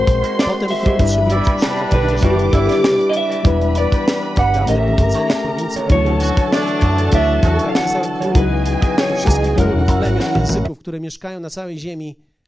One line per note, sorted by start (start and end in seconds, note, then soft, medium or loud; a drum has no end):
0.00 0.63 G#3 medium
0.00 0.98 G#3 medium
0.00 0.64 C4 medium
0.00 0.97 C4 medium
0.00 0.65 F#4 medium
0.00 0.98 F#4 medium
0.00 0.65 A#4 medium
0.00 0.40 C5 medium
0.00 0.97 C5 medium
0.00 0.97 C6 medium
0.06 0.21 A#1 loud
0.06 muted clean electric guitar stroke soft
0.06 kick medium
0.06 closed hi-hat medium
0.23 0.36 A#3 soft
0.23 0.37 D#4 soft
0.23 0.37 F#4 medium
0.23 0.37 C5 medium
0.23 closed hi-hat medium
0.39 0.48 D5 medium
0.39 snare loud
0.54 muted clean electric guitar stroke soft
0.68 1.32 E5 loud
0.68 open hi-hat medium
0.85 0.99 A#3 medium
0.85 0.99 D#4 medium
0.85 1.00 F#4 medium
0.85 1.00 C5 medium
0.85 kick medium
0.85 closed hi-hat soft
0.98 1.39 G1 loud
0.98 1.86 G3 medium
0.98 3.42 G3 medium
0.98 1.19 B3 medium
0.98 1.87 D4 medium
0.98 3.43 D4 medium
0.98 3.42 E4 medium
0.98 1.19 E4 medium
0.98 1.87 E4 medium
0.98 1.19 G4 medium
0.98 2.20 B4 medium
0.98 3.42 B4 medium
0.98 1.88 B4 medium
0.98 1.19 D5 medium
0.98 2.20 B5 medium
0.98 kick loud
0.98 closed hi-hat medium
1.30 1.55 G3 medium
1.30 1.54 B3 medium
1.30 1.54 E4 medium
1.30 1.94 D5 medium
1.30 muted clean electric guitar stroke soft
1.30 closed hi-hat medium
1.46 1.59 B3 soft
1.46 1.59 E4 medium
1.46 1.60 G4 soft
1.46 1.60 D5 medium
1.46 kick medium
1.46 closed hi-hat soft
1.60 2.18 G3 medium
1.60 2.18 B3 medium
1.60 2.18 D4 loud
1.60 muted clean electric guitar stroke soft
1.60 snare loud
1.77 muted clean electric guitar stroke soft
1.77 closed hi-hat soft
1.91 2.18 B1 medium
1.91 2.11 B3 medium
1.91 2.07 E4 medium
1.91 2.07 G4 medium
1.91 2.21 B4 medium
1.91 2.06 D5 medium
1.91 kick medium
1.91 closed hi-hat medium
2.07 muted clean electric guitar stroke soft
2.07 closed hi-hat medium
2.20 2.48 F#1 medium
2.20 3.09 G3 medium
2.20 2.47 G3 medium
2.20 2.41 B3 medium
2.20 2.47 B3 medium
2.20 3.09 D4 medium
2.20 2.47 D4 medium
2.20 2.42 E4 medium
2.20 3.10 E4 medium
2.20 2.42 G4 medium
2.20 3.11 B4 medium
2.20 3.42 D5 medium
2.20 2.42 D5 medium
2.20 3.42 D6 medium
2.20 kick medium
2.20 closed hi-hat medium
2.24 3.11 G4 medium
2.39 closed hi-hat soft
2.53 2.67 G1 loud
2.53 2.77 G3 medium
2.53 2.77 B3 medium
2.53 2.77 E4 medium
2.53 muted clean electric guitar stroke soft
2.53 kick medium
2.53 closed hi-hat medium
2.69 2.82 B3 medium
2.69 2.82 E4 soft
2.69 2.83 G4 medium
2.69 2.82 D5 medium
2.69 snare soft
2.69 closed hi-hat medium
2.84 snare loud
2.99 muted clean electric guitar stroke soft
2.99 closed hi-hat soft
3.10 3.15 D#5 medium
3.10 closed hi-hat medium
3.17 3.77 E5 loud
3.30 3.44 B3 medium
3.30 3.44 E4 medium
3.30 3.43 G4 medium
3.30 3.44 D5 medium
3.30 closed hi-hat medium
3.43 3.84 E1 loud
3.43 4.66 E3 medium
3.43 4.31 G3 medium
3.43 4.66 B3 medium
3.43 3.64 D4 medium
3.43 4.32 D4 medium
3.43 4.66 D4 medium
3.43 4.33 E4 medium
3.43 5.87 G4 medium
3.43 3.64 G4 medium
3.43 3.64 B4 medium
3.43 4.65 B4 medium
3.43 3.64 D5 medium
3.43 4.65 B5 medium
3.43 kick loud
3.43 closed hi-hat medium
3.47 4.33 B4 medium
3.61 closed hi-hat soft
3.75 4.39 D5 loud
3.75 muted clean electric guitar stroke soft
3.75 closed hi-hat medium
3.91 4.05 D4 soft
3.91 4.05 G4 soft
3.91 4.05 B4 medium
3.91 4.05 D5 medium
3.91 kick medium
3.91 closed hi-hat medium
4.08 snare loud
4.23 muted clean electric guitar stroke soft
4.36 4.63 G1 loud
4.36 4.56 D4 medium
4.36 4.53 G4 medium
4.36 4.52 B4 medium
4.36 4.52 D5 medium
4.36 4.69 F#5 loud
4.36 kick medium
4.36 closed hi-hat medium
4.53 muted clean electric guitar stroke soft
4.53 closed hi-hat medium
4.65 4.93 A1 medium
4.65 5.54 A3 medium
4.65 5.88 A3 medium
4.65 4.88 A#3 medium
4.65 5.54 C#4 medium
4.65 4.88 E4 medium
4.65 5.55 G4 medium
4.65 4.89 G4 medium
4.65 5.87 A#4 medium
4.65 4.89 C#5 medium
4.65 5.87 A#5 medium
4.65 closed hi-hat medium
4.69 5.56 A#4 medium
4.69 5.56 E5 medium
4.98 5.12 G1 medium
4.98 muted clean electric guitar stroke soft
4.98 kick medium
4.98 closed hi-hat medium
5.14 5.28 A#3 medium
5.14 5.28 E4 medium
5.14 5.28 G4 medium
5.14 5.28 C#5 medium
5.14 closed hi-hat medium
5.29 muted clean electric guitar stroke soft
5.29 snare loud
5.45 muted clean electric guitar stroke soft
5.58 closed hi-hat medium
5.76 5.89 A#3 medium
5.76 5.89 E4 medium
5.76 5.90 G4 medium
5.76 5.90 C#5 medium
5.76 closed hi-hat medium
5.88 6.30 D2 loud
5.88 8.33 D3 medium
5.88 5.96 E3 medium
5.88 9.54 E3 medium
5.88 6.09 A3 medium
5.88 6.77 D4 medium
5.88 6.10 E4 medium
5.88 6.78 E4 medium
5.88 9.54 F#4 medium
5.88 6.10 F#4 medium
5.88 8.31 A4 medium
5.88 6.10 C#5 medium
5.88 6.78 C#5 medium
5.88 6.53 C#5 loud
5.88 8.31 A5 medium
5.88 kick loud
5.88 closed hi-hat medium
5.94 6.80 F#3 medium
6.06 closed hi-hat soft
6.20 6.45 A3 medium
6.20 6.45 C#4 medium
6.20 6.45 F#4 medium
6.20 muted clean electric guitar stroke soft
6.20 closed hi-hat medium
6.37 6.50 A3 soft
6.37 6.51 E4 medium
6.37 6.51 F#4 medium
6.37 6.50 C#5 medium
6.37 kick loud
6.37 closed hi-hat medium
6.51 7.09 F#3 medium
6.51 7.09 A3 loud
6.51 7.09 D4 loud
6.51 7.14 D5 medium
6.51 snare loud
6.67 muted clean electric guitar stroke soft
6.67 closed hi-hat soft
6.81 7.08 F#2 loud
6.81 7.01 A3 medium
6.81 6.98 E4 medium
6.81 6.98 F#4 medium
6.81 6.97 C#5 medium
6.81 kick medium
6.81 closed hi-hat medium
6.98 muted clean electric guitar stroke soft
6.98 closed hi-hat medium
7.10 7.38 D2 loud
7.10 7.99 F#3 medium
7.10 7.37 F#3 medium
7.10 7.32 A3 medium
7.10 7.37 A3 medium
7.10 8.00 D4 medium
7.10 7.37 D4 loud
7.10 7.32 E4 medium
7.10 8.00 E4 medium
7.10 7.32 F#4 medium
7.10 7.32 C#5 medium
7.10 kick medium
7.10 closed hi-hat loud
7.14 8.01 C#5 medium
7.14 7.68 E5 loud
7.43 7.57 E2 loud
7.43 7.68 A3 medium
7.43 7.68 C#4 medium
7.43 7.68 F#4 medium
7.43 muted clean electric guitar stroke soft
7.43 kick medium
7.43 closed hi-hat medium
7.59 7.72 A3 soft
7.59 7.73 E4 soft
7.59 7.73 F#4 medium
7.59 7.73 C#5 medium
7.59 closed hi-hat medium
7.68 7.74 F5 medium
7.74 8.38 F#5 loud
7.74 muted clean electric guitar stroke soft
7.74 snare medium
7.90 muted clean electric guitar stroke soft
8.03 closed hi-hat medium
8.21 8.34 A3 medium
8.21 8.33 E4 medium
8.21 8.34 F#4 medium
8.21 8.35 C#5 medium
8.21 closed hi-hat medium
8.33 8.75 C#2 loud
8.33 9.57 C#3 medium
8.33 9.22 F#3 medium
8.33 9.57 B3 medium
8.33 9.22 D#4 medium
8.33 8.54 E4 medium
8.33 9.23 E4 medium
8.33 8.54 F#4 medium
8.33 9.55 G#4 medium
8.33 8.55 B4 medium
8.33 9.23 B4 medium
8.33 9.56 D#5 medium
8.33 8.55 D#5 medium
8.33 9.55 G#5 loud
8.33 kick loud
8.33 closed hi-hat medium
8.38 8.99 B4 loud
8.65 muted clean electric guitar stroke soft
8.65 closed hi-hat medium
8.81 8.95 E4 soft
8.81 8.95 F#4 soft
8.81 8.95 B4 medium
8.81 8.95 D#5 medium
8.81 kick medium
8.81 closed hi-hat medium
8.98 9.23 C#5 medium
8.98 snare loud
9.13 muted clean electric guitar stroke soft
9.22 9.28 G4 medium
9.22 closed hi-hat medium
9.27 9.53 C#2 loud
9.27 9.48 E4 medium
9.27 9.43 F#4 medium
9.27 9.59 G#4 medium
9.27 9.43 B4 medium
9.27 9.42 D#5 medium
9.27 kick medium
9.43 muted clean electric guitar stroke soft
9.43 closed hi-hat medium
9.56 9.72 F#1 medium
9.56 10.44 F#3 medium
9.56 10.69 F#3 medium
9.56 10.45 C#4 medium
9.56 9.77 C#4 medium
9.56 10.69 C#4 medium
9.56 10.69 E4 medium
9.56 10.45 E4 medium
9.56 10.69 F#4 medium
9.56 9.74 F#4 medium
9.56 10.69 A#4 medium
9.56 9.73 A#4 medium
9.56 10.46 A#4 medium
9.56 9.72 E5 medium
9.56 10.69 F#5 medium
9.56 kick medium
9.56 closed hi-hat medium
9.60 10.46 A#4 medium
9.74 9.88 E1 medium
9.74 muted clean electric guitar stroke soft
9.88 10.02 F#1 medium
9.88 10.03 C#4 soft
9.88 10.04 F#4 medium
9.88 10.04 A#4 medium
9.88 10.03 E5 medium
9.88 kick loud
9.88 closed hi-hat medium
10.05 10.17 G#1 medium
10.05 muted clean electric guitar stroke soft
10.05 closed hi-hat medium
10.18 muted clean electric guitar stroke soft
10.18 snare medium
10.35 10.47 A#1 medium
10.35 muted clean electric guitar stroke soft
10.35 high tom medium
10.49 10.63 A1 loud
10.49 mid tom medium
10.65 10.69 A#1 medium
10.65 10.69 F#4 medium
10.65 10.69 A#4 medium
10.65 10.69 E5 medium
10.65 floor tom medium